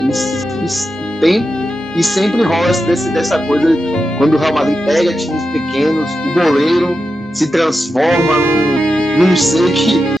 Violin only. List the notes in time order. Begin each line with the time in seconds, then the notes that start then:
Already playing: G4
0.11 G#4
0.42 G4
0.76 G#4
1.37 G4
1.69 G#4
2.65 F4
2.97 G4
3.31 G#4
3.62 A#4
3.94 F4
4.27 G4
4.62 G#4
4.95 A#4
5.31 C5
8.10 A#4
8.43 G#4
9.40 A#4
10.05 G#4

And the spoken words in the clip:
E, e, tem, e sempre rola desse, dessa coisa, quando o Real Madrid pega times pequenos, o goleiro se transforma num, num ser que